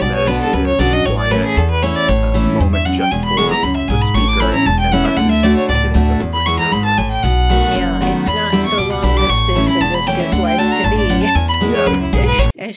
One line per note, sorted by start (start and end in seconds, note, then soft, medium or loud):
0.01 0.37 B1 loud
0.01 0.51 B2 medium
0.01 0.14 D5 medium
0.15 0.29 C#5 medium
0.26 0.51 D3 medium
0.26 0.52 B3 medium
0.26 0.52 D4 medium
0.26 0.52 F#4 medium
0.26 0.41 B4 medium
0.41 0.55 A4 medium
0.53 0.75 C#2 medium
0.53 1.02 F#2 medium
0.53 0.66 B4 medium
0.67 0.81 C#5 medium
0.79 1.01 B1 medium
0.79 0.92 D3 medium
0.79 0.92 B3 loud
0.79 0.92 D4 medium
0.79 0.91 F#4 medium
0.79 0.95 D5 medium
0.92 1.05 D4 soft
0.92 1.04 F#4 medium
0.92 1.07 D#5 loud
1.05 1.41 A1 medium
1.05 1.54 A2 medium
1.05 1.18 C#5 medium
1.19 1.32 D5 loud
1.31 1.55 E3 medium
1.31 1.56 A3 medium
1.31 1.56 C#4 medium
1.31 1.56 E4 medium
1.31 1.44 B4 medium
1.44 1.59 G#4 medium
1.56 1.92 E2 medium
1.56 2.06 E2 medium
1.56 1.70 A4 medium
1.71 1.84 B4 medium
1.82 2.07 E3 medium
1.82 2.07 A3 medium
1.82 2.08 C#4 loud
1.82 2.08 E4 medium
1.82 1.97 C#5 medium
1.96 2.10 D5 loud
2.08 2.44 A1 medium
2.08 2.58 A2 medium
2.08 2.34 C#5 medium
2.34 2.59 E3 medium
2.34 2.59 A3 medium
2.34 2.59 C#4 medium
2.34 2.59 E4 medium
2.60 2.96 E2 medium
2.60 2.85 G2 medium
2.73 2.87 E5 loud
2.86 3.10 F#2 medium
2.86 2.99 F#5 medium
2.99 3.13 G5 loud
3.11 3.48 E1 medium
3.11 3.61 E2 medium
3.11 3.24 G#5 medium
3.25 3.39 B5 loud
3.37 3.50 E3 medium
3.37 3.50 G#3 loud
3.37 3.51 B3 loud
3.37 3.50 E4 medium
3.37 3.50 C#6 loud
3.51 3.63 B3 soft
3.51 3.63 E4 medium
3.51 3.64 A#5 loud
3.63 3.85 C#2 medium
3.63 3.88 F#2 medium
3.63 3.76 B5 medium
3.76 3.90 E5 medium
3.88 4.11 B1 medium
3.88 4.14 G#2 medium
3.88 4.03 G#5 medium
4.02 4.16 B5 medium
4.14 4.50 A1 medium
4.14 4.64 A2 medium
4.14 4.29 C#6 medium
4.28 4.42 D6 loud
4.40 4.53 E3 medium
4.40 4.54 A3 medium
4.40 4.54 C#4 medium
4.40 4.52 E4 medium
4.40 4.53 B5 medium
4.54 4.66 C#4 soft
4.54 4.66 E4 medium
4.54 4.68 A#5 medium
4.66 5.02 E1 loud
4.66 5.15 E2 medium
4.66 4.79 A5 loud
4.79 4.93 G5 loud
4.92 5.16 E3 medium
4.92 5.17 A3 medium
4.92 5.17 C#4 loud
4.92 5.17 E4 loud
4.92 5.07 F#5 medium
5.05 5.18 E5 loud
5.17 5.53 D2 loud
5.17 5.42 D3 medium
5.17 5.30 F#5 loud
5.31 5.45 E5 medium
5.43 5.68 D3 medium
5.43 5.68 A3 medium
5.43 5.69 D4 medium
5.43 5.69 F#4 medium
5.43 5.56 D5 medium
5.57 5.68 C#5 medium
5.69 5.91 C#2 medium
5.69 6.18 A2 medium
5.69 5.77 D5 loud
5.94 6.17 D2 medium
5.94 6.19 D3 medium
5.94 6.19 A3 loud
5.94 6.20 D4 medium
5.94 6.20 F#4 loud
6.20 6.70 E2 medium
6.20 6.57 E2 loud
6.34 6.47 B5 medium
6.46 6.71 E3 medium
6.46 6.71 G#3 medium
6.46 6.71 B3 medium
6.46 6.72 E4 medium
6.46 6.58 C#6 loud
6.59 6.74 A#5 loud
6.72 6.94 G#1 medium
6.72 6.97 G#2 medium
6.72 6.84 B5 loud
6.85 6.99 A5 loud
6.97 7.20 A1 medium
6.97 7.23 A2 medium
6.97 7.10 G#5 medium
7.11 7.25 G5 loud
7.23 7.59 B1 loud
7.23 7.73 B2 medium
7.23 8.01 F#5 loud
7.49 7.74 D#3 medium
7.49 7.74 A3 medium
7.49 7.75 B3 medium
7.49 7.75 F#4 loud
7.75 8.11 F#1 medium
7.75 8.24 F#2 medium
8.01 8.25 D#3 medium
8.01 8.26 A3 medium
8.01 8.26 B3 loud
8.01 8.26 F#4 loud
8.26 8.75 E2 medium
8.26 8.62 E2 loud
8.26 8.63 B5 loud
8.52 8.65 D3 medium
8.52 8.65 G3 loud
8.52 8.65 B3 loud
8.52 8.64 E4 loud
8.65 8.78 B3 soft
8.65 8.77 E4 medium
8.65 8.80 C#6 loud
8.77 9.00 C#2 medium
8.77 9.27 B2 medium
8.77 8.91 D6 loud
8.92 9.05 F#5 medium
9.02 9.25 B1 medium
9.02 9.28 D3 medium
9.02 9.28 G3 loud
9.02 9.28 B3 loud
9.02 9.28 E4 loud
9.02 9.19 B5 medium
9.17 9.31 D6 loud
9.29 9.65 A1 medium
9.29 9.78 A2 medium
9.29 9.68 C#6 loud
9.55 9.68 E3 medium
9.55 9.68 A3 medium
9.55 9.68 C#4 medium
9.55 9.67 E4 medium
9.68 9.81 C#4 medium
9.68 9.80 E4 medium
9.68 9.82 B5 loud
9.81 10.17 E1 medium
9.81 10.30 E2 medium
9.81 9.96 A5 loud
9.94 10.09 B5 loud
10.06 10.31 E3 medium
10.06 10.31 A3 medium
10.06 10.31 C#4 medium
10.06 10.32 E4 medium
10.06 10.22 G5 medium
10.20 10.34 E5 medium
10.32 10.68 D2 medium
10.32 10.57 D3 medium
10.32 10.46 F#5 medium
10.46 10.60 G5 loud
10.58 10.83 D3 medium
10.58 10.83 A3 medium
10.58 10.83 D4 medium
10.58 10.83 F#4 medium
10.58 10.73 A5 medium
10.72 10.86 A#5 loud
10.84 11.20 A1 medium
10.84 11.08 G2 medium
10.84 10.97 A5 medium
10.98 11.12 D5 medium
11.10 11.34 F#2 medium
11.10 11.22 F#5 medium
11.23 11.37 A5 loud
11.35 11.71 E2 loud
11.35 11.84 E2 medium
11.35 11.48 G#5 loud
11.49 11.56 B5 loud
11.60 11.85 E3 medium
11.60 11.86 G#3 medium
11.60 11.86 B3 medium
11.60 11.86 E4 medium
11.74 11.88 C#5 loud
11.87 12.09 C#2 medium
11.87 12.11 F#2 medium
11.87 12.00 B4 medium
12.01 12.15 E4 medium
12.13 12.35 B1 loud
12.13 12.37 G#2 loud
12.13 12.26 G#4 medium
12.26 12.40 B4 loud
12.38 12.51 A1 loud
12.38 12.51 A2 medium
12.38 12.51 C#5 medium